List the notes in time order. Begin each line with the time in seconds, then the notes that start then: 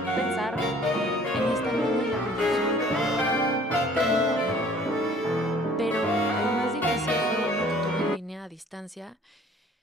Already playing: F#2
0.05 C#4 A#4 F5 F#5
0.16 F#3 A#3 F4
0.55 C#2 C#4 F#4 A#4 F5
0.82 C#4 F#4 A#4 D#5
0.94 F#3 A#3 F4
1.24 A#3 F4 F#4 C#5
1.34 C2 A#3 D#4 G4 C5
1.62 G3 D4 D#4 A#4
1.73 F3 A#3 C4 D4 D#4 A4
2.01 A#4
2.08 B1 A4
2.16 G4
2.26 A4
2.38 F#3 C#4 D#4 G#4
2.50 A3 B3 C#4 D#4
2.79 A3 D#4 F#4 C#5
2.90 A#1 D3 D4 A4 C5 F5
3.19 F4 C5 D5 G5
3.31 A3 A#3 C4 D4
3.70 F1 D4 A4 C5 F5
3.96 D4 A4 C5 E5
4.08 A3 A#3 C4 D4
4.36 C4 F4 A4 D5
4.48 A1 A3 E4 G4 C#5
4.74 G3 C#4 E4 B4
4.85 G3 A3 C#4 D#4
4.89 G3 C#4 E4 A4
5.24 E1 E2
5.64 G3 A3 C#4 D#4
5.90 A3 E4 G4 C#5
6.02 G#2 G#3 C#4 F#4 A#4 F5
6.31 D#4 A#4 B4 F#5
6.43 G#3 A#3 B3 F#4
6.82 D#2 C#4 F#4 A#4 F5
7.08 B3 F#4 A#4 D#5
7.21 G#3 A#3 B3 F#4
7.45 A#3 D#4 F#4 C#5
7.59 E2 G#3 D4 F#4 B4
7.85 F#3 B3 D4 A#4
7.99 F#3 G#3 B3 C#4 D4 E4 G#4